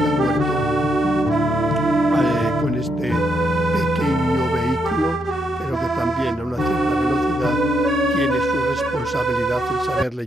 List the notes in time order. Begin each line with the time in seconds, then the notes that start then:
Already playing: D2 D3 A3 E4 A4
0.17 A3 G4
0.39 D3 F#4
0.60 A2
0.81 D3
1.03 F#3
1.25 A2 E4
1.48 D4
1.70 D3
1.93 A3
2.17 D3
2.40 A2
2.62 D3
2.86 F#3
3.09 E2 B4
3.96 G3 B3 E4 A4
4.84 G4
5.23 G4
5.28 F#4
5.71 E4
6.57 D2 F#4
7.42 D3 B3 C#4 B4
7.85 C#5
8.29 B4
8.78 C#5
8.85 B4
8.93 A4
9.03 B4
9.12 B4
9.55 F#4
9.97 F#2 C#5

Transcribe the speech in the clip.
que han muerto eh, con este pequeño vehículo, pero que también a una cierta velocidad tiene su responsabilidad el saberle